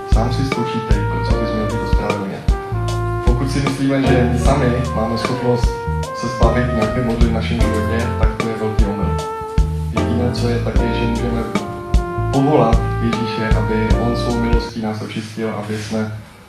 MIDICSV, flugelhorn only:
0, 0, Header, 1, 2, 480
1, 0, Start_track
1, 0, Key_signature, -2, "major"
1, 0, Tempo, 787402
1, 796, Time_signature, 4, 2, 24, 8
1, 8957, End_track
2, 0, Start_track
2, 0, Title_t, "Flugelhorn"
2, 0, Program_c, 0, 56
2, 0, Note_on_c, 0, 67, 81
2, 86, Note_off_c, 0, 67, 0
2, 89, Note_on_c, 0, 67, 75
2, 306, Note_off_c, 0, 67, 0
2, 330, Note_on_c, 0, 69, 92
2, 567, Note_on_c, 0, 70, 94
2, 576, Note_off_c, 0, 69, 0
2, 804, Note_on_c, 0, 74, 115
2, 813, Note_off_c, 0, 70, 0
2, 1047, Note_on_c, 0, 70, 90
2, 1056, Note_off_c, 0, 74, 0
2, 1370, Note_off_c, 0, 70, 0
2, 1527, Note_on_c, 0, 67, 78
2, 1652, Note_off_c, 0, 67, 0
2, 1670, Note_on_c, 0, 65, 76
2, 2359, Note_off_c, 0, 65, 0
2, 2687, Note_on_c, 0, 73, 64
2, 2723, Note_on_c, 0, 74, 83
2, 2732, Note_off_c, 0, 73, 0
2, 2966, Note_on_c, 0, 72, 70
2, 2976, Note_off_c, 0, 74, 0
2, 3208, Note_on_c, 0, 70, 80
2, 3217, Note_off_c, 0, 72, 0
2, 3443, Note_off_c, 0, 70, 0
2, 3453, Note_on_c, 0, 70, 81
2, 3694, Note_on_c, 0, 72, 80
2, 3703, Note_off_c, 0, 70, 0
2, 3933, Note_on_c, 0, 75, 92
2, 3942, Note_off_c, 0, 72, 0
2, 4065, Note_off_c, 0, 75, 0
2, 4070, Note_on_c, 0, 75, 92
2, 4381, Note_off_c, 0, 75, 0
2, 4653, Note_on_c, 0, 72, 103
2, 4894, Note_on_c, 0, 69, 84
2, 4903, Note_off_c, 0, 72, 0
2, 5093, Note_off_c, 0, 69, 0
2, 5093, Note_on_c, 0, 69, 53
2, 5128, Note_on_c, 0, 67, 79
2, 5138, Note_off_c, 0, 69, 0
2, 5363, Note_off_c, 0, 67, 0
2, 5374, Note_on_c, 0, 69, 87
2, 6062, Note_off_c, 0, 69, 0
2, 6576, Note_on_c, 0, 70, 93
2, 6822, Note_on_c, 0, 67, 75
2, 6831, Note_off_c, 0, 70, 0
2, 7058, Note_on_c, 0, 65, 70
2, 7067, Note_off_c, 0, 67, 0
2, 7288, Note_off_c, 0, 65, 0
2, 7295, Note_on_c, 0, 65, 81
2, 7542, Note_on_c, 0, 67, 82
2, 7551, Note_off_c, 0, 65, 0
2, 7770, Note_off_c, 0, 67, 0
2, 7779, Note_on_c, 0, 67, 82
2, 8014, Note_on_c, 0, 69, 88
2, 8023, Note_off_c, 0, 67, 0
2, 8255, Note_on_c, 0, 70, 93
2, 8264, Note_off_c, 0, 69, 0
2, 8495, Note_on_c, 0, 74, 115
2, 8504, Note_off_c, 0, 70, 0
2, 8727, Note_off_c, 0, 74, 0
2, 8729, Note_on_c, 0, 70, 86
2, 8957, Note_off_c, 0, 70, 0
2, 8957, End_track
0, 0, End_of_file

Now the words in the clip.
Sám si spočítej, pro co bys měl být ospravedlněn. Pokud si myslíme, že my sami máme schopnost se zbavit nějaké modly v našem životě, tak to je velký omyl. Jediné, co je, tak je, že můžeme povolat Ježíše, aby on svou milostí nás očistil, aby jsme